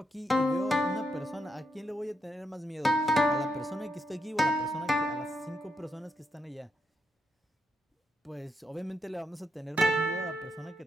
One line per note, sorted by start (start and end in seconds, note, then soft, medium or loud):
0.30 2.90 C4 soft
0.71 2.91 D4 medium
2.85 3.08 D#4 medium
3.08 3.22 D#4 soft
3.16 4.45 D4 medium
4.39 4.95 D#4 medium
4.89 7.31 D4 medium
9.78 10.81 A4 medium